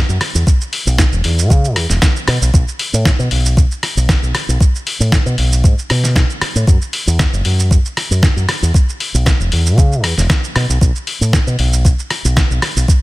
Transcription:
0.09 F#2, shaker
0.21 cross-stick, open hi-hat
0.35 E2, shaker
0.47 kick, shaker
0.61 shaker
0.73 open hi-hat
0.87 B1, shaker
0.98 kick, snare, shaker
1.12 E1, shaker
1.24 E2, open hi-hat
1.39 shaker
1.50 C#3, kick, shaker
1.64 shaker
1.76 E2, cross-stick, open hi-hat
1.90 E1, snare, shaker
2.02 kick, snare, shaker
2.16 shaker
2.28 B2, cross-stick, open hi-hat
2.42 B1, shaker
2.54 B1, kick, shaker
2.68 shaker
2.79 open hi-hat
2.93 A2, shaker
3.05 kick, snare, shaker
3.19 B2, shaker
3.31 B1, open hi-hat
3.46 shaker
3.57 kick, shaker
3.71 shaker
3.83 cross-stick, open hi-hat
3.97 B1, shaker
4.09 kick, snare, shaker
4.23 B1, shaker
4.35 cross-stick, open hi-hat
4.48 B1, shaker
4.61 kick, shaker
4.75 shaker
4.87 open hi-hat
5.00 A2, shaker
5.12 kick, snare, shaker
5.26 B2, shaker
5.38 B1, open hi-hat
5.52 shaker
5.64 G#2, kick, shaker
5.78 shaker
5.90 B2, cross-stick, open hi-hat
6.04 snare, shaker
6.16 kick, snare, shaker
6.30 shaker
6.41 muted fingered electric bass stroke, cross-stick, open hi-hat
6.55 A2, shaker
6.67 F#2, kick, shaker
6.82 shaker
6.93 open hi-hat
7.07 E2, shaker
7.19 kick, snare, shaker
7.33 F#1, shaker
7.45 F#2, open hi-hat
7.59 shaker
7.71 kick, shaker
7.85 shaker
7.97 cross-stick, open hi-hat
8.11 F#2, shaker
8.23 kick, snare, shaker
8.36 F#2, shaker
8.49 cross-stick, open hi-hat
8.62 E2, shaker
8.74 kick, shaker
8.89 shaker
9.00 open hi-hat
9.14 B1, shaker
9.26 kick, snare, shaker
9.40 E1, shaker
9.52 E2, open hi-hat
9.66 shaker
9.78 C#3, kick, shaker
9.92 shaker
10.04 E2, cross-stick, open hi-hat
10.18 E1, snare, shaker
10.30 kick, snare, shaker
10.44 shaker
10.56 B2, cross-stick, open hi-hat
10.69 B1, shaker
10.81 B1, kick, shaker
10.96 shaker
11.07 open hi-hat
11.21 A2, shaker
11.33 kick, snare, shaker
11.47 B2, shaker
11.59 B1, open hi-hat
11.73 shaker
11.85 kick, shaker
11.99 shaker
12.10 cross-stick, open hi-hat
12.25 B1, shaker
12.37 kick, snare, shaker
12.51 B1, shaker
12.62 cross-stick, open hi-hat
12.76 B1, shaker
12.88 kick, shaker

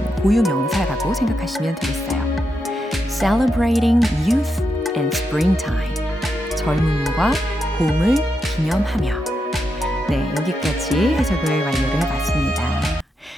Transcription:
Already playing: B1 B3 D#4 F#4 D#5
0.01 C#5
0.06 D#5
0.17 F#4, kick
0.45 B4, closed hi-hat
0.72 F#1 D#4, kick, clap, low woodblock
1.00 A#5, closed hi-hat
1.27 C#4, kick
1.55 C#5, closed hi-hat, low woodblock
1.60 G#4
1.83 C#4, kick, clap
2.10 C#2 C#4, closed hi-hat
2.38 D#4, kick, low woodblock
2.65 G#4, closed hi-hat
2.93 G#1 C#4, kick, clap
3.20 F5, closed hi-hat, low woodblock
3.47 D#2 D#4, kick
3.75 F#5, closed hi-hat
4.03 D#4, kick, clap, low woodblock
4.12 D#5
4.18 A#4
4.30 D#2 D#4, closed hi-hat
4.58 F#4, kick
4.86 F#4, closed hi-hat, low woodblock
5.13 D#5, kick, clap
5.40 C#2 D#4, closed hi-hat
5.68 G#1 G#3 D#4, kick
5.96 D#5, closed hi-hat
6.09 F4
6.23 D#4, kick, clap, low woodblock
6.50 G#1 D#4 F#4, closed hi-hat
6.67 G#4
6.77 G#4, kick
7.05 G#1 B4, closed hi-hat, low woodblock
7.33 D#4, kick, clap
7.60 A#4 A#5, closed hi-hat
7.88 B1 B3 D#4, kick, low woodblock
8.16 D#5, closed hi-hat
8.31 C#5
8.39 F#4
8.43 D#4, kick, clap
8.58 D#5
8.71 B1 D#4, closed hi-hat, low woodblock
8.98 F#4, kick
9.26 B4, closed hi-hat
9.53 F#1 D#4, kick, clap, low woodblock
9.81 B4 A#5, closed hi-hat
10.08 C#4 G#4, kick
10.17 G#4
10.36 C#5, closed hi-hat, low woodblock
10.44 F5
10.50 A#4
10.64 C#4, kick, clap
10.91 C#2 C#4 B4, closed hi-hat
11.18 D#4 C#5, kick, low woodblock
11.46 G#4, closed hi-hat
11.73 G#1 C#4, kick, clap
12.01 D#5 F5, closed hi-hat, low woodblock
12.28 D#2 D#4, kick
12.56 F#5, closed hi-hat
12.83 D#4, kick, clap, low woodblock

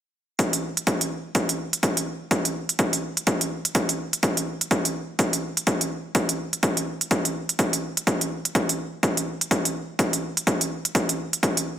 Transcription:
0.39 kick, closed hi-hat
0.53 closed hi-hat
0.77 closed hi-hat
0.87 kick, closed hi-hat
1.01 closed hi-hat
1.35 kick, closed hi-hat
1.49 closed hi-hat
1.73 closed hi-hat
1.83 kick, closed hi-hat
1.97 closed hi-hat
2.31 kick, closed hi-hat
2.45 closed hi-hat
2.69 closed hi-hat
2.79 kick, closed hi-hat
2.93 closed hi-hat
3.17 closed hi-hat
3.27 kick, closed hi-hat
3.41 closed hi-hat
3.65 closed hi-hat
3.75 kick, closed hi-hat
3.89 closed hi-hat
4.13 closed hi-hat
4.23 kick, closed hi-hat
4.37 closed hi-hat
4.61 closed hi-hat
4.71 kick, closed hi-hat
4.85 closed hi-hat
5.19 kick, closed hi-hat
5.33 closed hi-hat
5.57 closed hi-hat
5.67 kick, closed hi-hat
5.81 closed hi-hat
6.15 kick, closed hi-hat
6.29 closed hi-hat
6.53 closed hi-hat
6.63 kick, closed hi-hat
6.77 closed hi-hat
7.01 closed hi-hat
7.11 kick, closed hi-hat
7.25 closed hi-hat
7.49 closed hi-hat
7.59 kick, closed hi-hat
7.73 closed hi-hat
7.97 closed hi-hat
8.07 kick, closed hi-hat
8.21 closed hi-hat
8.45 closed hi-hat
8.55 kick, closed hi-hat
8.69 closed hi-hat
9.03 kick, closed hi-hat
9.17 closed hi-hat
9.41 closed hi-hat
9.51 kick, closed hi-hat
9.65 closed hi-hat
9.99 kick, closed hi-hat
10.13 closed hi-hat
10.37 closed hi-hat
10.47 kick, closed hi-hat
10.61 closed hi-hat
10.85 closed hi-hat
10.95 kick, closed hi-hat
11.09 closed hi-hat
11.33 closed hi-hat
11.43 kick, closed hi-hat
11.57 closed hi-hat

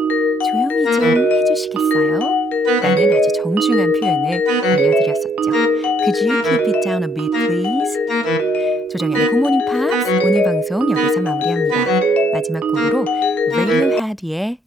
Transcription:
Already playing: D#4
0.10 A#4
0.40 F#5
0.70 A#4
0.86 A#3
1.01 E3 A#4
1.16 F#4 D#5
1.31 D#5
1.76 D#4
1.91 A#4
2.21 F#5
2.51 A#4
2.67 B3
2.82 F#3 B4
2.97 G#4 C#5
3.12 D#5
3.57 D#4
3.72 A#4
4.02 F#5
4.32 A#4
4.47 B3
4.62 F#3 B4
4.78 G#4 C#5
4.92 E5
5.38 D#4
5.53 A#3 A#4
5.84 F#5
5.99 G#4
6.14 A#4
6.29 A#3
6.44 E3 A#4
6.59 F#4 D#5
6.74 E5
7.19 D#4
7.34 A#3 A#4
7.64 F#5
7.80 G#4
7.95 A#4
8.09 A#3
8.24 E3 A#4
8.40 F#4 D#5
8.55 D#5
9.00 D#4
9.15 B3 A#4
9.45 F#5
9.60 G#4
9.75 A#4
9.90 B3
10.06 F#3 B4
10.20 G#4 C#5
10.36 D#5
10.81 D#4
10.96 B3 A#4
11.26 F#5
11.41 G#4
11.56 A#4
11.71 B3
11.86 F#3 B4
12.02 G#4 C#5
12.16 E5
12.62 D#4
12.76 A#3 A#4
13.06 F#5
13.22 G#4
13.37 A#4
13.52 A#3
13.67 E3 A#4
13.82 F#4 D#5

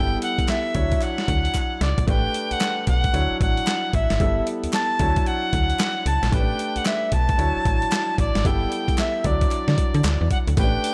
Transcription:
Already playing: G1 G3 B3 E4 A4 G5
0.22 F#5, closed hi-hat
0.38 D2, kick, closed hi-hat
0.48 E5, snare, clap, closed hi-hat
0.74 D2 F#3 D4 E4 C#5, kick, closed hi-hat
0.92 kick, closed hi-hat
1.01 F#5, clap, closed hi-hat
1.18 snare
1.28 D2, kick, closed hi-hat
1.45 closed hi-hat
1.54 kick, clap, closed hi-hat
1.81 C#2 D5, snare, closed hi-hat
1.98 A#1, kick, closed hi-hat
2.07 A1 A3 D4 G4 B4 G5, kick, closed hi-hat
2.34 closed hi-hat
2.51 B1 F#5, closed hi-hat
2.60 snare, clap, closed hi-hat
2.87 B1 F#5, kick, closed hi-hat
3.04 kick, closed hi-hat
3.13 D2 F#3 D4 E4 C#5, closed hi-hat
3.31 A1
3.41 A1 F#5, kick, closed hi-hat
3.57 closed hi-hat
3.67 snare, clap, closed hi-hat
3.93 A1 E5, kick, closed hi-hat
4.10 G#1, snare, closed hi-hat
4.20 G1 G3 B3 E4 A4, kick, closed hi-hat
4.47 closed hi-hat
4.64 D2, closed hi-hat
4.73 A5, snare, clap, closed hi-hat
4.99 D2 F#3 D4 E4 C#5, kick, closed hi-hat
5.16 kick, closed hi-hat
5.26 F#5, closed hi-hat
5.53 D2, kick, closed hi-hat
5.70 closed hi-hat
5.79 snare, clap, closed hi-hat
6.06 C#2 A5, closed hi-hat
6.23 A#1, snare, closed hi-hat
6.32 A1 A3 C#4 G4 B4 G5, kick, closed hi-hat
6.39 D4
6.59 closed hi-hat
6.76 B1 F#5, closed hi-hat
6.85 E5, snare, clap, closed hi-hat
7.12 B1 A5, kick, closed hi-hat
7.29 kick, closed hi-hat
7.38 D2 F#3 D4 E4 C#5, closed hi-hat
7.56 A1
7.65 A1, kick, closed hi-hat
7.82 closed hi-hat
7.92 snare, clap, closed hi-hat
8.18 A1 D5, kick, closed hi-hat
8.35 G#1, snare, closed hi-hat
8.45 G1 G3 B3 E4 A4 G5, kick, closed hi-hat
8.72 closed hi-hat
8.88 D2, kick, closed hi-hat
8.98 E5, snare, clap, closed hi-hat
9.24 D2 F#3 D4 E4 D5, kick, closed hi-hat
9.41 kick, closed hi-hat
9.51 clap, closed hi-hat
9.68 D3, snare
9.78 kick, closed hi-hat
9.94 D3, closed hi-hat
10.04 D2, snare, clap, closed hi-hat
10.21 E2
10.31 F#5, kick, closed hi-hat
10.47 D2, closed hi-hat
10.57 A1 A3 C#4 G4 B4 G5, kick, closed hi-hat, tambourine
10.64 D4
10.84 closed hi-hat, tambourine

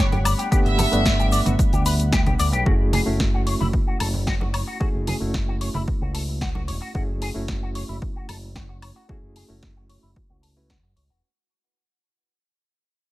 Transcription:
Already playing: G1 G3 A3 B3 D4 F#5 B5
0.12 G4, closed hi-hat, high conga, cabasa
0.25 D5, open hi-hat, cabasa, high woodblock, shaker
0.39 G4, closed hi-hat, cabasa, shaker
0.51 A3 B3 D4 G4 F#5, muted fingered electric bass stroke, kick, closed hi-hat, cabasa, shaker
0.65 G1 E5, closed hi-hat, cabasa
0.78 A4, open hi-hat, high conga, low conga, cabasa, shaker
0.92 G1 G3 A3 B3 D4 F#5, closed hi-hat, cabasa, shaker
1.06 kick, snare, closed hi-hat, cabasa, shaker
1.19 G4, closed hi-hat, cabasa, shaker
1.32 D5, open hi-hat, cabasa, shaker
1.46 G1 F#4, closed hi-hat, high conga, low conga, cabasa, shaker
1.59 kick, closed hi-hat, cabasa, shaker
1.73 D2 G4, closed hi-hat, cabasa, shaker
1.85 B4, open hi-hat, cabasa, shaker
2.00 closed hi-hat, cabasa, shaker
2.12 G4, kick, snare, closed hi-hat, cabasa, shaker
2.26 B1 G4, closed hi-hat, high conga, cabasa
2.39 D2 D5, open hi-hat, cabasa, shaker
2.53 B1 G4, closed hi-hat, cabasa, shaker
2.66 F#1 A3 C#4 E4 F#4 G#4, kick
2.93 G#4, open hi-hat, high conga, low conga
3.06 F#1 A3 C#4 E4 F#4
3.20 kick, snare
3.34 F#4
3.47 C#5, open hi-hat
3.60 F#1 E4, high conga, low conga
3.73 kick
3.87 F#4
4.00 F#1 A4, open hi-hat, high woodblock
4.14 low conga
4.27 F#4, kick, snare
4.41 F#4, high conga
4.54 C#5, open hi-hat, high woodblock
4.67 F#4
4.80 A3 C#4 E4 F#4 G#4, muted fingered electric bass stroke, kick
4.95 F#1
5.07 G#4, open hi-hat, high conga, low conga
5.20 F#1 A3 C#4 E4 F#4
5.34 kick, snare
5.48 F#4
5.61 C#5, open hi-hat
5.74 F#1 E4, high conga, low conga
5.88 kick
6.02 C#2 F#4
6.14 A4, open hi-hat
6.41 F#4, kick, snare
6.55 F#4, high conga
6.68 E1 C#5, open hi-hat
6.82 F#4
6.94 F#1 A3 C#4 E4 F#4 G#4, kick
7.22 G#4, open hi-hat
7.34 F#1 A3 C#4 E4 F#4
7.48 kick, snare
7.62 F#4
7.75 C#5, open hi-hat
7.89 F#1 E4
8.02 kick
8.16 F#4
8.29 F#1 A4, open hi-hat, high woodblock
8.55 F#4, kick, snare
8.69 F#4
8.82 C#5, open hi-hat, high woodblock
8.96 F#4
9.09 A3 C#4 E4 F#4 G#4, muted fingered electric bass stroke, kick
9.23 F#1
9.36 G#4, open hi-hat
9.49 F#1 A3 C#4 E4 F#4
9.63 kick, snare
9.76 F#4
9.89 C#5, open hi-hat
10.03 F#1 E4
10.16 kick
10.30 C#2 F#4
10.43 A4, open hi-hat
10.56 A3 C#4 E4 F#4 B4
10.69 F#4, kick, snare
10.83 F#2 F#4
10.96 C#2 C#5, open hi-hat
11.10 E1 F#4

